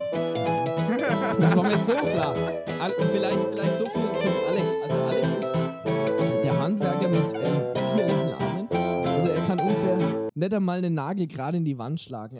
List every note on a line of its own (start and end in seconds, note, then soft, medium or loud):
0.00 0.11 D5 medium
0.12 0.89 E3 medium
0.12 0.33 E3 medium
0.12 0.33 B3 medium
0.12 0.33 D4 medium
0.12 0.33 G#4 medium
0.12 0.33 B4 medium
0.12 0.32 E5 medium
0.35 0.46 F5 medium
0.44 0.55 E3 medium
0.44 0.55 B3 medium
0.44 0.55 D4 medium
0.44 0.55 G#4 medium
0.44 0.56 B4 medium
0.44 0.63 G#5 medium
0.66 0.76 E5 medium
0.77 0.87 E3 medium
0.77 0.87 B3 medium
0.77 0.88 D4 medium
0.77 0.88 G#4 medium
0.77 0.88 B4 medium
0.77 0.97 B4 medium
0.99 1.10 D5 medium
1.07 1.83 A2 medium
1.07 1.28 E3 soft
1.07 1.29 G3 medium
1.07 1.29 C4 medium
1.07 1.29 E4 medium
1.07 1.29 A4 medium
1.07 1.73 E5 medium
1.40 1.51 E3 medium
1.40 1.51 G3 medium
1.40 1.51 C4 medium
1.40 1.51 E4 medium
1.40 1.51 A4 medium
1.72 1.82 E3 medium
1.72 1.83 G3 medium
1.72 1.83 C4 medium
1.72 1.83 E4 medium
1.72 1.83 A4 medium
1.72 1.80 E5 medium
1.94 2.04 D5 medium
2.02 2.58 E2 medium
2.02 2.23 E3 medium
2.02 2.23 B3 medium
2.02 2.23 D4 medium
2.02 2.24 G#4 medium
2.02 2.24 B4 medium
2.06 2.55 E5 medium
2.35 2.46 E3 medium
2.35 2.46 B3 medium
2.35 2.46 D4 medium
2.35 2.46 G#4 medium
2.35 2.46 B4 medium
2.55 2.68 D5 medium
2.67 2.78 E3 medium
2.67 2.78 B3 medium
2.67 2.78 D4 medium
2.67 2.78 G#4 medium
2.67 2.78 B4 medium
2.67 2.88 E5 medium
2.89 2.99 B4 medium
2.97 3.74 A2 medium
2.97 3.19 E3 medium
2.97 3.19 G3 medium
2.97 3.19 C4 medium
2.97 3.19 E4 medium
2.97 3.20 A4 medium
2.97 3.48 C5 medium
3.31 3.41 E3 medium
3.31 3.42 G3 medium
3.31 3.42 C4 medium
3.31 3.42 E4 medium
3.31 3.42 A4 medium
3.63 3.74 E3 medium
3.63 3.74 G3 medium
3.63 3.74 C4 medium
3.63 3.74 E4 medium
3.63 3.74 A4 medium
3.63 3.82 C5 medium
3.85 4.55 A4 medium
3.94 4.70 E2 medium
3.94 4.14 E3 medium
3.94 4.14 G3 medium
3.94 4.15 C4 medium
3.94 4.15 E4 medium
3.94 4.15 A4 medium
4.14 4.22 C5 medium
4.20 4.28 D5 medium
4.26 4.37 E3 medium
4.26 4.37 G3 medium
4.26 4.37 C4 medium
4.26 4.37 E4 medium
4.26 4.37 A4 medium
4.26 4.55 C5 medium
4.53 4.57 B4 medium
4.58 4.69 E3 medium
4.58 4.69 G3 medium
4.58 4.69 C4 medium
4.58 4.69 E4 medium
4.58 4.87 A4 medium
4.58 4.69 A4 medium
4.89 5.66 C3 loud
4.89 5.10 C3 medium
4.89 5.10 E3 medium
4.89 5.10 G3 medium
4.89 5.10 A3 medium
4.89 5.10 C4 medium
4.89 5.11 E4 medium
4.89 5.11 A4 medium
5.12 5.22 B4 medium
5.22 5.33 C3 medium
5.22 5.33 E3 medium
5.22 5.33 G3 medium
5.22 5.33 A3 medium
5.22 5.33 C4 medium
5.22 5.33 E4 medium
5.22 5.33 A4 medium
5.22 5.41 C5 medium
5.42 5.82 E5 medium
5.54 5.64 C3 medium
5.54 5.64 E3 medium
5.54 5.65 G3 medium
5.54 5.65 A3 medium
5.54 5.65 C4 medium
5.54 5.65 E4 medium
5.54 5.65 A4 medium
5.85 6.61 A2 loud
5.85 6.06 C#3 medium
5.85 6.06 E3 medium
5.85 6.06 G3 medium
5.85 6.06 A3 medium
5.85 6.06 C#4 medium
5.85 6.06 E4 medium
5.85 6.06 G4 medium
5.85 6.06 A4 medium
5.85 6.06 C#5 medium
6.07 6.18 B4 medium
6.17 6.28 C#3 medium
6.17 6.28 E3 medium
6.17 6.28 G3 medium
6.17 6.29 A3 medium
6.17 6.28 C#4 medium
6.17 6.28 E4 medium
6.17 6.29 G4 medium
6.17 6.28 A4 medium
6.17 6.67 C#5 medium
6.49 6.60 C#3 medium
6.49 6.60 E3 medium
6.49 6.60 G3 medium
6.49 6.60 A3 medium
6.49 6.60 C#4 medium
6.49 6.60 E4 medium
6.49 6.61 G4 medium
6.49 6.60 A4 medium
6.80 7.06 D3 loud
6.80 7.01 D3 medium
6.80 7.01 F3 medium
6.80 7.01 C4 medium
6.80 7.01 D4 medium
6.80 7.01 A4 medium
7.02 7.14 C5 medium
7.11 7.39 A2 medium
7.11 7.23 D3 medium
7.11 7.24 F3 medium
7.11 7.24 C4 medium
7.11 7.24 D4 medium
7.11 7.24 A4 medium
7.11 7.20 D5 medium
7.34 7.75 F5 medium
7.43 7.70 B2 medium
7.43 7.55 D3 medium
7.43 7.55 F3 medium
7.43 7.55 C4 medium
7.43 7.55 D4 medium
7.43 7.56 A4 medium
7.75 8.31 C3 medium
7.75 7.96 C3 medium
7.75 7.96 G3 medium
7.75 7.96 A#3 medium
7.75 7.96 E4 medium
7.75 7.96 G4 medium
7.75 7.77 D#5 medium
7.75 7.97 E5 medium
7.98 8.09 D5 medium
8.07 8.18 C3 medium
8.07 8.19 G3 medium
8.07 8.19 A#3 medium
8.07 8.19 E4 medium
8.07 8.19 G4 medium
8.07 8.57 E5 medium
8.39 8.50 C3 medium
8.39 8.51 G3 medium
8.39 8.51 A#3 medium
8.39 8.51 E4 medium
8.39 8.51 G4 medium
8.70 9.47 F2 loud
8.70 8.91 F3 medium
8.70 8.92 C4 medium
8.70 8.92 E4 medium
8.70 8.92 A4 medium
8.70 9.05 G5 medium
9.03 9.14 F3 medium
9.03 9.14 C4 medium
9.03 9.14 E4 medium
9.03 9.14 A4 medium
9.03 9.25 F5 medium
9.25 9.56 E5 medium
9.35 9.46 F3 medium
9.35 9.46 C4 medium
9.35 9.46 E4 medium
9.35 9.47 A4 medium
9.58 9.68 G5 loud
9.66 10.29 A2 loud
9.66 9.87 C#3 medium
9.66 9.87 E3 medium
9.66 9.88 G3 medium
9.66 9.88 A3 medium
9.66 9.88 C#4 medium
9.66 9.88 E4 medium
9.66 9.88 G4 medium
9.66 9.88 A4 medium
9.66 9.98 A5 medium
9.99 10.10 C#3 medium
9.99 10.10 E3 medium
9.99 10.10 G3 medium
9.99 10.10 A3 medium
9.99 10.10 C#4 medium
9.99 10.10 E4 loud
9.99 10.11 G4 loud
9.99 10.10 A4 loud